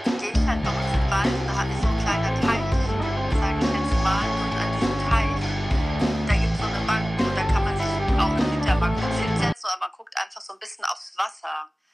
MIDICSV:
0, 0, Header, 1, 5, 480
1, 0, Start_track
1, 0, Tempo, 595238
1, 1476, Time_signature, 4, 2, 24, 8
1, 7682, End_track
2, 0, Start_track
2, 0, Title_t, "Transistor combo organ"
2, 0, Program_c, 0, 18
2, 1681, Note_on_c, 0, 63, 79
2, 1711, Note_off_c, 0, 63, 0
2, 1718, Note_on_c, 0, 64, 110
2, 1829, Note_off_c, 0, 64, 0
2, 1836, Note_on_c, 0, 60, 72
2, 1947, Note_off_c, 0, 60, 0
2, 1962, Note_on_c, 0, 57, 87
2, 2064, Note_on_c, 0, 63, 72
2, 2070, Note_off_c, 0, 57, 0
2, 2089, Note_off_c, 0, 63, 0
2, 2093, Note_on_c, 0, 64, 100
2, 2193, Note_on_c, 0, 60, 84
2, 2196, Note_off_c, 0, 64, 0
2, 2305, Note_off_c, 0, 60, 0
2, 2325, Note_on_c, 0, 57, 86
2, 2412, Note_on_c, 0, 63, 76
2, 2432, Note_off_c, 0, 57, 0
2, 2439, Note_off_c, 0, 63, 0
2, 2443, Note_on_c, 0, 64, 103
2, 2551, Note_off_c, 0, 64, 0
2, 2558, Note_on_c, 0, 60, 74
2, 2668, Note_off_c, 0, 60, 0
2, 2696, Note_on_c, 0, 57, 86
2, 2919, Note_off_c, 0, 57, 0
2, 2927, Note_on_c, 0, 61, 104
2, 4330, Note_off_c, 0, 61, 0
2, 5795, Note_on_c, 0, 72, 107
2, 5952, Note_off_c, 0, 72, 0
2, 5962, Note_on_c, 0, 69, 96
2, 6115, Note_off_c, 0, 69, 0
2, 6120, Note_on_c, 0, 67, 84
2, 6274, Note_off_c, 0, 67, 0
2, 6288, Note_on_c, 0, 64, 98
2, 6439, Note_off_c, 0, 64, 0
2, 6448, Note_on_c, 0, 67, 75
2, 6599, Note_off_c, 0, 67, 0
2, 6613, Note_on_c, 0, 64, 94
2, 6761, Note_off_c, 0, 64, 0
2, 6776, Note_on_c, 0, 63, 93
2, 6923, Note_off_c, 0, 63, 0
2, 6939, Note_on_c, 0, 62, 83
2, 7084, Note_off_c, 0, 62, 0
2, 7105, Note_on_c, 0, 57, 93
2, 7247, Note_off_c, 0, 57, 0
2, 7275, Note_on_c, 0, 60, 98
2, 7413, Note_off_c, 0, 60, 0
2, 7413, Note_on_c, 0, 57, 88
2, 7561, Note_off_c, 0, 57, 0
2, 7573, Note_on_c, 0, 50, 92
2, 7573, Note_on_c, 0, 55, 102
2, 7682, Note_off_c, 0, 50, 0
2, 7682, Note_off_c, 0, 55, 0
2, 7682, End_track
3, 0, Start_track
3, 0, Title_t, "Distorted electric guitar"
3, 0, Program_c, 1, 30
3, 270, Note_on_c, 1, 50, 61
3, 271, Note_on_c, 1, 57, 75
3, 466, Note_off_c, 1, 50, 0
3, 466, Note_off_c, 1, 57, 0
3, 509, Note_on_c, 1, 48, 97
3, 511, Note_on_c, 1, 55, 92
3, 517, Note_on_c, 1, 60, 115
3, 1460, Note_off_c, 1, 48, 0
3, 1463, Note_on_c, 1, 45, 92
3, 1465, Note_off_c, 1, 55, 0
3, 1468, Note_off_c, 1, 60, 0
3, 1468, Note_on_c, 1, 52, 88
3, 1473, Note_on_c, 1, 57, 106
3, 1699, Note_off_c, 1, 52, 0
3, 1700, Note_off_c, 1, 45, 0
3, 1707, Note_off_c, 1, 57, 0
3, 1708, Note_on_c, 1, 52, 66
3, 1709, Note_on_c, 1, 45, 68
3, 1904, Note_off_c, 1, 45, 0
3, 1904, Note_off_c, 1, 52, 0
3, 1947, Note_on_c, 1, 43, 91
3, 1953, Note_on_c, 1, 50, 99
3, 1958, Note_on_c, 1, 55, 107
3, 2661, Note_off_c, 1, 50, 0
3, 2664, Note_off_c, 1, 43, 0
3, 2669, Note_off_c, 1, 55, 0
3, 2671, Note_on_c, 1, 50, 85
3, 2677, Note_on_c, 1, 57, 100
3, 2677, Note_on_c, 1, 62, 108
3, 3146, Note_off_c, 1, 50, 0
3, 3149, Note_off_c, 1, 57, 0
3, 3149, Note_off_c, 1, 62, 0
3, 3151, Note_on_c, 1, 45, 72
3, 3155, Note_on_c, 1, 52, 77
3, 3345, Note_off_c, 1, 45, 0
3, 3347, Note_off_c, 1, 52, 0
3, 3389, Note_on_c, 1, 45, 90
3, 3398, Note_on_c, 1, 52, 94
3, 3401, Note_on_c, 1, 57, 104
3, 3623, Note_off_c, 1, 45, 0
3, 3630, Note_off_c, 1, 52, 0
3, 3631, Note_off_c, 1, 57, 0
3, 3633, Note_on_c, 1, 45, 68
3, 3638, Note_on_c, 1, 52, 73
3, 3827, Note_off_c, 1, 45, 0
3, 3829, Note_off_c, 1, 52, 0
3, 3871, Note_on_c, 1, 43, 83
3, 3879, Note_on_c, 1, 50, 96
3, 3881, Note_on_c, 1, 55, 107
3, 4587, Note_off_c, 1, 43, 0
3, 4591, Note_off_c, 1, 50, 0
3, 4605, Note_on_c, 1, 50, 87
3, 4607, Note_off_c, 1, 55, 0
3, 4607, Note_on_c, 1, 57, 95
3, 4613, Note_on_c, 1, 62, 95
3, 5074, Note_off_c, 1, 50, 0
3, 5075, Note_off_c, 1, 57, 0
3, 5078, Note_off_c, 1, 62, 0
3, 5086, Note_on_c, 1, 45, 72
3, 5090, Note_on_c, 1, 52, 74
3, 5274, Note_off_c, 1, 45, 0
3, 5276, Note_off_c, 1, 52, 0
3, 5319, Note_on_c, 1, 45, 84
3, 5326, Note_on_c, 1, 52, 96
3, 5328, Note_on_c, 1, 57, 112
3, 5548, Note_off_c, 1, 45, 0
3, 5549, Note_off_c, 1, 52, 0
3, 5556, Note_off_c, 1, 57, 0
3, 5557, Note_on_c, 1, 45, 63
3, 5559, Note_on_c, 1, 52, 80
3, 5750, Note_off_c, 1, 45, 0
3, 5751, Note_off_c, 1, 52, 0
3, 5802, Note_on_c, 1, 43, 98
3, 5808, Note_on_c, 1, 50, 95
3, 5811, Note_on_c, 1, 55, 109
3, 6509, Note_off_c, 1, 50, 0
3, 6513, Note_off_c, 1, 43, 0
3, 6519, Note_on_c, 1, 50, 78
3, 6524, Note_off_c, 1, 55, 0
3, 6524, Note_on_c, 1, 57, 103
3, 6525, Note_on_c, 1, 62, 85
3, 6991, Note_off_c, 1, 50, 0
3, 6994, Note_off_c, 1, 57, 0
3, 6994, Note_off_c, 1, 62, 0
3, 6996, Note_on_c, 1, 45, 64
3, 7001, Note_on_c, 1, 52, 72
3, 7189, Note_off_c, 1, 45, 0
3, 7192, Note_off_c, 1, 52, 0
3, 7230, Note_on_c, 1, 45, 95
3, 7238, Note_on_c, 1, 52, 93
3, 7241, Note_on_c, 1, 57, 98
3, 7451, Note_off_c, 1, 45, 0
3, 7456, Note_off_c, 1, 52, 0
3, 7461, Note_on_c, 1, 45, 65
3, 7465, Note_on_c, 1, 52, 83
3, 7472, Note_off_c, 1, 57, 0
3, 7661, Note_off_c, 1, 45, 0
3, 7663, Note_off_c, 1, 52, 0
3, 7682, End_track
4, 0, Start_track
4, 0, Title_t, "Fingered electric bass"
4, 0, Program_c, 2, 33
4, 279, Note_on_c, 2, 38, 73
4, 501, Note_off_c, 2, 38, 0
4, 515, Note_on_c, 2, 36, 109
4, 1442, Note_off_c, 2, 36, 0
4, 1470, Note_on_c, 2, 33, 85
4, 1696, Note_off_c, 2, 33, 0
4, 1709, Note_on_c, 2, 33, 80
4, 1935, Note_off_c, 2, 33, 0
4, 1948, Note_on_c, 2, 31, 82
4, 2639, Note_off_c, 2, 31, 0
4, 2671, Note_on_c, 2, 38, 90
4, 3121, Note_off_c, 2, 38, 0
4, 3154, Note_on_c, 2, 33, 78
4, 3378, Note_off_c, 2, 33, 0
4, 3401, Note_on_c, 2, 33, 96
4, 3622, Note_off_c, 2, 33, 0
4, 3640, Note_on_c, 2, 33, 87
4, 3862, Note_off_c, 2, 33, 0
4, 3882, Note_on_c, 2, 31, 96
4, 4567, Note_off_c, 2, 31, 0
4, 4599, Note_on_c, 2, 38, 93
4, 5046, Note_off_c, 2, 38, 0
4, 5082, Note_on_c, 2, 33, 83
4, 5303, Note_off_c, 2, 33, 0
4, 5314, Note_on_c, 2, 33, 96
4, 5539, Note_off_c, 2, 33, 0
4, 5554, Note_on_c, 2, 33, 84
4, 5779, Note_off_c, 2, 33, 0
4, 5797, Note_on_c, 2, 31, 87
4, 6486, Note_off_c, 2, 31, 0
4, 6515, Note_on_c, 2, 38, 85
4, 6964, Note_off_c, 2, 38, 0
4, 6997, Note_on_c, 2, 33, 80
4, 7221, Note_off_c, 2, 33, 0
4, 7231, Note_on_c, 2, 33, 91
4, 7457, Note_off_c, 2, 33, 0
4, 7473, Note_on_c, 2, 33, 85
4, 7682, Note_off_c, 2, 33, 0
4, 7682, End_track
5, 0, Start_track
5, 0, Title_t, "Drums"
5, 33, Note_on_c, 9, 54, 95
5, 42, Note_on_c, 9, 49, 84
5, 51, Note_on_c, 9, 38, 122
5, 114, Note_off_c, 9, 54, 0
5, 123, Note_off_c, 9, 49, 0
5, 131, Note_off_c, 9, 38, 0
5, 281, Note_on_c, 9, 54, 75
5, 283, Note_on_c, 9, 36, 116
5, 284, Note_on_c, 9, 49, 64
5, 361, Note_off_c, 9, 54, 0
5, 363, Note_off_c, 9, 36, 0
5, 365, Note_off_c, 9, 49, 0
5, 409, Note_on_c, 9, 54, 28
5, 490, Note_off_c, 9, 54, 0
5, 518, Note_on_c, 9, 49, 81
5, 533, Note_on_c, 9, 54, 27
5, 599, Note_off_c, 9, 49, 0
5, 614, Note_off_c, 9, 54, 0
5, 663, Note_on_c, 9, 54, 76
5, 743, Note_off_c, 9, 54, 0
5, 755, Note_on_c, 9, 49, 59
5, 758, Note_on_c, 9, 36, 90
5, 781, Note_on_c, 9, 54, 27
5, 836, Note_off_c, 9, 49, 0
5, 839, Note_off_c, 9, 36, 0
5, 861, Note_off_c, 9, 54, 0
5, 890, Note_on_c, 9, 54, 31
5, 970, Note_off_c, 9, 54, 0
5, 998, Note_on_c, 9, 49, 100
5, 1005, Note_on_c, 9, 54, 94
5, 1007, Note_on_c, 9, 38, 125
5, 1079, Note_off_c, 9, 49, 0
5, 1086, Note_off_c, 9, 54, 0
5, 1088, Note_off_c, 9, 38, 0
5, 1133, Note_on_c, 9, 54, 31
5, 1213, Note_off_c, 9, 54, 0
5, 1237, Note_on_c, 9, 49, 61
5, 1242, Note_on_c, 9, 54, 73
5, 1318, Note_off_c, 9, 49, 0
5, 1322, Note_off_c, 9, 54, 0
5, 1363, Note_on_c, 9, 54, 29
5, 1443, Note_off_c, 9, 54, 0
5, 1476, Note_on_c, 9, 36, 108
5, 1477, Note_on_c, 9, 49, 77
5, 1557, Note_off_c, 9, 36, 0
5, 1557, Note_off_c, 9, 49, 0
5, 1600, Note_on_c, 9, 54, 68
5, 1681, Note_off_c, 9, 54, 0
5, 1711, Note_on_c, 9, 49, 56
5, 1792, Note_off_c, 9, 49, 0
5, 1951, Note_on_c, 9, 49, 87
5, 1951, Note_on_c, 9, 54, 102
5, 1960, Note_on_c, 9, 38, 125
5, 2032, Note_off_c, 9, 49, 0
5, 2032, Note_off_c, 9, 54, 0
5, 2041, Note_off_c, 9, 38, 0
5, 2190, Note_on_c, 9, 49, 61
5, 2190, Note_on_c, 9, 54, 70
5, 2195, Note_on_c, 9, 36, 89
5, 2271, Note_off_c, 9, 49, 0
5, 2271, Note_off_c, 9, 54, 0
5, 2275, Note_off_c, 9, 36, 0
5, 2310, Note_on_c, 9, 54, 26
5, 2390, Note_off_c, 9, 54, 0
5, 2433, Note_on_c, 9, 49, 74
5, 2513, Note_off_c, 9, 49, 0
5, 2663, Note_on_c, 9, 54, 72
5, 2670, Note_on_c, 9, 49, 60
5, 2677, Note_on_c, 9, 36, 88
5, 2743, Note_off_c, 9, 54, 0
5, 2751, Note_off_c, 9, 49, 0
5, 2757, Note_off_c, 9, 36, 0
5, 2909, Note_on_c, 9, 49, 97
5, 2916, Note_on_c, 9, 54, 86
5, 2918, Note_on_c, 9, 38, 117
5, 2989, Note_off_c, 9, 49, 0
5, 2997, Note_off_c, 9, 54, 0
5, 2998, Note_off_c, 9, 38, 0
5, 3156, Note_on_c, 9, 49, 106
5, 3157, Note_on_c, 9, 54, 74
5, 3158, Note_on_c, 9, 36, 101
5, 3237, Note_off_c, 9, 49, 0
5, 3238, Note_off_c, 9, 54, 0
5, 3239, Note_off_c, 9, 36, 0
5, 3294, Note_on_c, 9, 54, 27
5, 3374, Note_off_c, 9, 54, 0
5, 3394, Note_on_c, 9, 49, 81
5, 3474, Note_off_c, 9, 49, 0
5, 3523, Note_on_c, 9, 54, 68
5, 3603, Note_off_c, 9, 54, 0
5, 3638, Note_on_c, 9, 49, 68
5, 3718, Note_off_c, 9, 49, 0
5, 3876, Note_on_c, 9, 49, 96
5, 3885, Note_on_c, 9, 38, 116
5, 3888, Note_on_c, 9, 54, 98
5, 3957, Note_off_c, 9, 49, 0
5, 3966, Note_off_c, 9, 38, 0
5, 3968, Note_off_c, 9, 54, 0
5, 4120, Note_on_c, 9, 49, 66
5, 4122, Note_on_c, 9, 36, 94
5, 4125, Note_on_c, 9, 54, 73
5, 4201, Note_off_c, 9, 49, 0
5, 4203, Note_off_c, 9, 36, 0
5, 4206, Note_off_c, 9, 54, 0
5, 4242, Note_on_c, 9, 54, 26
5, 4323, Note_off_c, 9, 54, 0
5, 4361, Note_on_c, 9, 49, 84
5, 4442, Note_off_c, 9, 49, 0
5, 4599, Note_on_c, 9, 54, 71
5, 4603, Note_on_c, 9, 49, 64
5, 4604, Note_on_c, 9, 36, 91
5, 4680, Note_off_c, 9, 54, 0
5, 4684, Note_off_c, 9, 36, 0
5, 4684, Note_off_c, 9, 49, 0
5, 4834, Note_on_c, 9, 54, 97
5, 4844, Note_on_c, 9, 49, 90
5, 4852, Note_on_c, 9, 38, 125
5, 4915, Note_off_c, 9, 54, 0
5, 4924, Note_off_c, 9, 49, 0
5, 4933, Note_off_c, 9, 38, 0
5, 5080, Note_on_c, 9, 54, 79
5, 5084, Note_on_c, 9, 36, 118
5, 5087, Note_on_c, 9, 49, 97
5, 5160, Note_off_c, 9, 54, 0
5, 5165, Note_off_c, 9, 36, 0
5, 5168, Note_off_c, 9, 49, 0
5, 5210, Note_on_c, 9, 54, 29
5, 5291, Note_off_c, 9, 54, 0
5, 5320, Note_on_c, 9, 49, 78
5, 5401, Note_off_c, 9, 49, 0
5, 5436, Note_on_c, 9, 54, 73
5, 5517, Note_off_c, 9, 54, 0
5, 5561, Note_on_c, 9, 49, 67
5, 5641, Note_off_c, 9, 49, 0
5, 5793, Note_on_c, 9, 49, 86
5, 5794, Note_on_c, 9, 54, 91
5, 5802, Note_on_c, 9, 38, 118
5, 5873, Note_off_c, 9, 49, 0
5, 5875, Note_off_c, 9, 54, 0
5, 5882, Note_off_c, 9, 38, 0
5, 6037, Note_on_c, 9, 54, 72
5, 6040, Note_on_c, 9, 36, 99
5, 6040, Note_on_c, 9, 49, 62
5, 6118, Note_off_c, 9, 54, 0
5, 6121, Note_off_c, 9, 36, 0
5, 6121, Note_off_c, 9, 49, 0
5, 6160, Note_on_c, 9, 54, 27
5, 6241, Note_off_c, 9, 54, 0
5, 6278, Note_on_c, 9, 49, 80
5, 6359, Note_off_c, 9, 49, 0
5, 6515, Note_on_c, 9, 49, 60
5, 6519, Note_on_c, 9, 36, 89
5, 6520, Note_on_c, 9, 54, 68
5, 6596, Note_off_c, 9, 49, 0
5, 6600, Note_off_c, 9, 36, 0
5, 6601, Note_off_c, 9, 54, 0
5, 6753, Note_on_c, 9, 54, 81
5, 6757, Note_on_c, 9, 49, 79
5, 6766, Note_on_c, 9, 38, 124
5, 6833, Note_off_c, 9, 54, 0
5, 6837, Note_off_c, 9, 49, 0
5, 6846, Note_off_c, 9, 38, 0
5, 6998, Note_on_c, 9, 49, 58
5, 7000, Note_on_c, 9, 36, 112
5, 7002, Note_on_c, 9, 54, 73
5, 7079, Note_off_c, 9, 49, 0
5, 7081, Note_off_c, 9, 36, 0
5, 7083, Note_off_c, 9, 54, 0
5, 7115, Note_on_c, 9, 54, 27
5, 7196, Note_off_c, 9, 54, 0
5, 7240, Note_on_c, 9, 49, 74
5, 7241, Note_on_c, 9, 54, 28
5, 7320, Note_off_c, 9, 49, 0
5, 7322, Note_off_c, 9, 54, 0
5, 7361, Note_on_c, 9, 54, 79
5, 7441, Note_off_c, 9, 54, 0
5, 7478, Note_on_c, 9, 49, 65
5, 7559, Note_off_c, 9, 49, 0
5, 7596, Note_on_c, 9, 54, 29
5, 7676, Note_off_c, 9, 54, 0
5, 7682, End_track
0, 0, End_of_file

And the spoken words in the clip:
gehe ich halt bei uns in den Wald und da ist so ein kleiner Teich, sage ich jetzt mal. Und an diesem Teich da gibt es so eine Bank und da kann man sich auch im Winter mal kurz hinsetzen oder man guckt einfach so ein bisschen aufs Wasser.